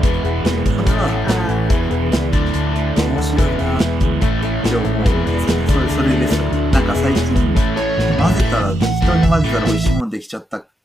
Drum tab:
CC |----------------|----------------|----------------|----------------|
HH |x-x-x-x-x-x-x-x-|x-x-x-x-x-x-x-x-|x-x-x-x-x-x-x-x-|x-x-x-x-x-x-x-x-|
SD |----o--o----o---|----o--o----o---|----o-------o---|----o-------o---|
T1 |----------------|----------------|----------------|----------------|
T2 |----------------|----------------|----------------|----------------|
FT |----------------|----------------|----------------|----------------|
BD |o-----o-o-------|o-----o---------|o-----o-o-------|o-----o---------|

CC |----------------|x---------------|
HH |x-x-x-x-x-x-----|--o-o-o-o-o-o-o-|
SD |----o-------o---|----o-------o---|
T1 |-------------o--|----------------|
T2 |--------------o-|----------------|
FT |---------------o|----------------|
BD |o-----o-o-------|o-----o-o-----o-|